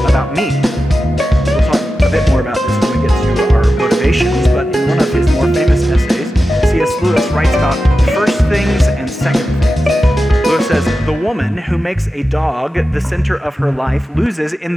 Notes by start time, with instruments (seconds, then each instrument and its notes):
Already playing: clean electric guitar C4, string machine D#4
0.07 fingered electric bass C#2, string machine F3 G#3 B3, clean electric guitar F4 B4 D#5, hollow-body jazz guitar C#5, kick, closed hi-hat, tambourine
0.20 muted clean electric guitar stroke
0.34 muted clean electric guitar stroke, muted fingered electric bass stroke, closed hi-hat, tambourine
0.38 hollow-body jazz guitar F5
0.49 fingered electric bass C#3, clean electric guitar F4 B4 F5, closed hi-hat
0.63 muted fingered electric bass stroke, muted clean electric guitar stroke, snare, closed hi-hat, tambourine
0.76 fingered electric bass C#2, muted clean electric guitar stroke
0.90 clean electric guitar F4 B4 D#5, kick, closed hi-hat, tambourine
1.04 fingered electric bass D#2, muted clean electric guitar stroke
1.16 clean electric guitar F4 B4 D#5, hollow-body jazz guitar C#5, muted fingered electric bass stroke, closed hi-hat, tambourine
1.32 fingered electric bass C#2, kick, snare
1.45 hollow-body jazz guitar D#5, muted clean electric guitar stroke, snare, closed hi-hat, tambourine
1.59 clean electric guitar F4 B4 D#5, kick, snare
1.73 muted clean electric guitar stroke, snare, closed hi-hat, tambourine
1.86 muted clean electric guitar stroke
2.00 fingered electric bass F2, hollow-body jazz guitar D5, kick, snare, open hi-hat, tambourine
2.13 fingered electric bass G1, clean electric guitar F4 B4 D#5, hollow-body jazz guitar C#5, snare
2.26 fingered electric bass G#1, string machine F#3 A#3 C4, clean electric guitar C4 F#4 A#4, kick, closed hi-hat
2.40 muted clean electric guitar stroke
2.54 hollow-body jazz guitar C5, muted clean electric guitar stroke, muted fingered electric bass stroke, closed hi-hat, tambourine
2.68 fingered electric bass G#2, clean electric guitar C4 F#4 C5, horn section C4 C5, snare, closed hi-hat
2.81 horn section G#3 G#4, muted clean electric guitar stroke, muted fingered electric bass stroke, snare, closed hi-hat, tambourine
2.95 fingered electric bass D#2, muted clean electric guitar stroke
3.08 horn section G#3 G#4, clean electric guitar C4 F#4 A#4, kick, closed hi-hat, tambourine
3.22 fingered electric bass G#1, muted clean electric guitar stroke, closed hi-hat
3.35 clean electric guitar C4 F#4 A#4, hollow-body jazz guitar G#4, muted fingered electric bass stroke, closed hi-hat, tambourine
3.50 fingered electric bass C2, kick
3.62 muted clean electric guitar stroke, kick, snare, closed hi-hat
3.77 clean electric guitar C4 F#4 A#4, hollow-body jazz guitar G#4, snare
3.90 muted clean electric guitar stroke, snare, closed hi-hat, tambourine
4.04 fingered electric bass D#2, muted clean electric guitar stroke, kick
4.18 fingered electric bass B1, hollow-body jazz guitar F#4, open hi-hat, tambourine
4.31 fingered electric bass C2, clean electric guitar C4 F#4 A#4, snare
4.44 fingered electric bass C#2, string machine F3 G#3 B3, clean electric guitar F4 B4 D#5, kick, closed hi-hat, tambourine
4.60 muted clean electric guitar stroke
4.73 hollow-body jazz guitar G#4, muted fingered electric bass stroke, muted clean electric guitar stroke, closed hi-hat, tambourine
4.86 fingered electric bass C#3, clean electric guitar F4 B4 F5, snare
5.00 muted fingered electric bass stroke, muted clean electric guitar stroke, snare, closed hi-hat, tambourine
5.13 fingered electric bass C#2, hollow-body jazz guitar F4, muted clean electric guitar stroke
5.27 hollow-body jazz guitar D#4, clean electric guitar F4 B4 D#5, kick, open hi-hat, tambourine
5.40 fingered electric bass D#2, hollow-body jazz guitar F4, closed hi-hat
5.54 clean electric guitar F4 B4 D#5, muted fingered electric bass stroke, closed hi-hat, tambourine
5.68 fingered electric bass C#2, kick, snare
5.82 muted clean electric guitar stroke, snare, closed hi-hat, tambourine
5.95 clean electric guitar F4 B4 D#5, kick, snare
6.09 muted clean electric guitar stroke, snare, closed hi-hat, tambourine
6.22 muted clean electric guitar stroke
6.36 fingered electric bass F2, kick, snare, open hi-hat, tambourine
6.49 fingered electric bass G1, clean electric guitar F4 B4 D#5, snare
6.63 fingered electric bass G#1, string machine F#3 A#3 C4 D#4, clean electric guitar C4 F#4 A#4, hollow-body jazz guitar G#4, kick, closed hi-hat, tambourine
6.77 hollow-body jazz guitar B4, muted clean electric guitar stroke
6.89 muted fingered electric bass stroke, muted clean electric guitar stroke, closed hi-hat, tambourine
6.98 fingered electric bass G#2, hollow-body jazz guitar C5
7.03 clean electric guitar C4 F#4 C5, horn section C4 C5, snare, closed hi-hat
7.16 horn section G#3 G#4, hollow-body jazz guitar D5, muted clean electric guitar stroke, muted fingered electric bass stroke, snare, closed hi-hat, tambourine
7.30 fingered electric bass D#2, muted clean electric guitar stroke
7.35 hollow-body jazz guitar D#5
7.44 horn section C4 C5, clean electric guitar C4 F#4 A#4, kick, closed hi-hat, tambourine
7.54 fingered electric bass G#1, hollow-body jazz guitar D5, muted clean electric guitar stroke
7.59 closed hi-hat
7.71 clean electric guitar C4 F#4 A#4, hollow-body jazz guitar C5, muted fingered electric bass stroke, closed hi-hat, tambourine
7.85 fingered electric bass C2, kick
7.91 hollow-body jazz guitar B4
7.98 muted clean electric guitar stroke, kick, snare, closed hi-hat, tambourine
8.08 clean electric guitar A#4, hollow-body jazz guitar D#5
8.12 clean electric guitar C4 F#4, snare
8.25 muted clean electric guitar stroke, snare, closed hi-hat, tambourine
8.39 fingered electric bass D#2, muted clean electric guitar stroke, kick
8.52 fingered electric bass B1, open hi-hat, tambourine
8.65 fingered electric bass C2, clean electric guitar C4 F#4 A#4, snare
8.79 fingered electric bass C#2, string machine F3 G#3 B3, clean electric guitar F4 B4 D#5, kick, closed hi-hat, tambourine
8.95 muted clean electric guitar stroke
9.07 muted fingered electric bass stroke, muted clean electric guitar stroke, closed hi-hat, tambourine
9.21 fingered electric bass C#3, clean electric guitar F4 B4 F5, snare
9.34 muted clean electric guitar stroke, muted fingered electric bass stroke, snare, closed hi-hat, tambourine
9.48 fingered electric bass C#2, muted clean electric guitar stroke
9.62 clean electric guitar F4 B4 D#5, kick, closed hi-hat, tambourine
9.75 fingered electric bass D#2, muted clean electric guitar stroke, closed hi-hat
9.86 clean electric guitar F4 B4 D#5, hollow-body jazz guitar D5 D#5, muted fingered electric bass stroke, closed hi-hat, tambourine
10.03 fingered electric bass C#2, hollow-body jazz guitar B4, kick, snare
10.15 hollow-body jazz guitar G#4, muted clean electric guitar stroke, snare, closed hi-hat, tambourine
10.29 clean electric guitar F4 B4 D#5, hollow-body jazz guitar G#4, kick, snare
10.43 hollow-body jazz guitar B4, muted clean electric guitar stroke, snare, tambourine
10.58 hollow-body jazz guitar C#5, muted clean electric guitar stroke, snare
10.72 fingered electric bass F2, snare, tambourine
10.85 fingered electric bass G1, clean electric guitar F4 B4 D#5, snare
11.00 fingered electric bass G#1
11.27 muted fingered electric bass stroke
11.41 fingered electric bass G#2
11.54 muted fingered electric bass stroke
11.68 fingered electric bass D#2
11.95 fingered electric bass G#1
12.08 muted fingered electric bass stroke
12.23 fingered electric bass C2
12.77 fingered electric bass D#2
12.91 fingered electric bass B1
13.04 fingered electric bass C2
13.18 fingered electric bass C#2
13.45 muted fingered electric bass stroke
13.59 fingered electric bass C#3
13.73 muted fingered electric bass stroke
13.87 fingered electric bass C#2
14.15 fingered electric bass D#2